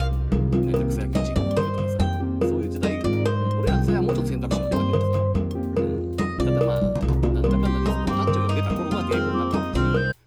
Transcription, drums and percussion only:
0.12 high conga soft
0.32 cowbell medium
0.32 high conga medium
0.52 cowbell medium
0.52 high conga medium
0.74 cowbell loud
0.74 high conga soft
0.95 high conga soft
1.15 cowbell medium
1.15 high conga loud
1.36 high conga medium
1.57 cowbell loud
1.57 high conga soft
1.57 low conga medium
1.78 cowbell medium
1.78 high conga soft
1.78 low conga medium
2.00 cowbell medium
2.00 high conga medium
2.41 cowbell loud
2.41 high conga soft
2.62 high conga soft
2.83 cowbell medium
2.83 high conga loud
3.04 high conga soft
3.26 cowbell loud
3.26 high conga soft
3.46 high conga soft
3.67 cowbell medium
3.67 high conga medium
3.88 cowbell medium
3.88 high conga medium
4.09 cowbell loud
4.09 high conga soft
4.31 high conga soft
4.51 cowbell medium
4.51 high conga loud
4.73 high conga medium
4.93 cowbell loud
4.93 high conga soft
4.93 low conga medium
5.14 cowbell medium
5.14 high conga soft
5.14 low conga medium
5.35 cowbell medium
5.35 high conga medium
5.77 cowbell loud
5.77 high conga soft
5.98 high conga soft
6.19 cowbell medium
6.19 high conga medium
6.40 high conga soft
6.61 cowbell loud
6.61 high conga soft
6.82 high conga medium
6.95 low conga medium
7.02 cowbell medium
7.09 low conga medium
7.23 cowbell medium
7.23 high bongo medium
7.23 low conga medium
7.44 cowbell loud
7.44 high conga soft
7.65 high conga soft
7.86 cowbell medium
7.86 high conga loud
8.07 high conga medium
8.27 cowbell loud
8.27 high conga soft
8.27 low conga medium
8.49 cowbell medium
8.49 high conga soft
8.70 cowbell medium
8.70 high conga medium
8.92 high conga medium
9.11 cowbell loud
9.11 high conga soft
9.33 high conga soft
9.53 cowbell medium
9.53 high conga loud
9.74 high conga soft
9.94 cowbell loud
9.94 high conga soft

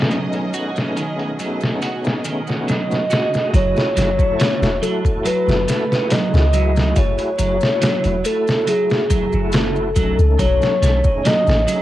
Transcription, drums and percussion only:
0.01 snare medium
0.01 closed hi-hat medium
0.11 closed hi-hat medium
0.11 maracas soft
0.33 closed hi-hat soft
0.33 maracas soft
0.53 closed hi-hat medium
0.53 maracas medium
0.76 snare soft
0.76 maracas soft
0.97 closed hi-hat medium
0.97 maracas soft
1.19 closed hi-hat soft
1.39 closed hi-hat medium
1.39 maracas medium
1.61 snare soft
1.61 maracas soft
1.82 closed hi-hat medium
1.82 maracas soft
2.05 snare soft
2.05 maracas soft
2.25 closed hi-hat medium
2.25 maracas medium
2.47 snare soft
2.47 maracas soft
2.68 snare soft
2.68 closed hi-hat medium
2.68 maracas soft
2.91 snare soft
2.91 maracas soft
3.10 snare medium
3.10 closed hi-hat medium
3.10 maracas medium
3.34 snare soft
3.34 maracas soft
3.54 kick loud
3.54 closed hi-hat medium
3.54 maracas medium
3.77 snare soft
3.77 maracas soft
3.97 snare soft
3.97 closed hi-hat medium
3.97 maracas medium
4.19 kick medium
4.19 maracas soft
4.40 snare loud
4.40 closed hi-hat medium
4.40 maracas soft
4.63 snare medium
4.63 maracas soft
4.83 closed hi-hat medium
4.83 maracas medium
5.05 kick medium
5.05 maracas soft
5.25 closed hi-hat medium
5.25 maracas soft
5.48 snare soft
5.48 maracas soft
5.68 snare medium
5.68 closed hi-hat medium
5.68 maracas medium
5.92 snare soft
5.92 maracas soft
6.10 snare loud
6.10 closed hi-hat medium
6.10 maracas medium
6.34 snare soft
6.34 maracas soft
6.53 closed hi-hat medium
6.53 maracas medium
6.76 snare soft
6.76 maracas soft
6.96 kick loud
6.96 closed hi-hat medium
6.96 maracas medium
7.18 closed hi-hat soft
7.18 maracas soft
7.39 closed hi-hat medium
7.39 maracas loud
7.61 snare medium
7.61 maracas soft
7.82 snare loud
7.82 closed hi-hat medium
7.82 maracas medium
8.04 closed hi-hat soft
8.04 maracas soft
8.25 closed hi-hat medium
8.25 maracas loud
8.47 snare medium
8.47 maracas soft
8.67 closed hi-hat medium
8.67 maracas medium
8.90 snare medium
8.90 maracas soft
9.10 kick medium
9.10 closed hi-hat medium
9.10 maracas loud
9.32 maracas soft
9.52 snare loud
9.52 closed hi-hat medium
9.52 maracas medium
9.76 maracas soft
9.96 kick loud
9.96 closed hi-hat medium
9.96 maracas medium
10.19 maracas soft
10.39 kick loud
10.39 closed hi-hat medium
10.39 maracas medium
10.62 snare soft
10.62 maracas soft
10.83 snare soft
10.83 closed hi-hat medium
10.83 maracas medium
11.04 kick medium
11.04 maracas soft
11.25 snare loud
11.25 closed hi-hat medium
11.25 maracas soft
11.47 snare medium
11.47 maracas soft
11.68 closed hi-hat medium
11.68 maracas loud

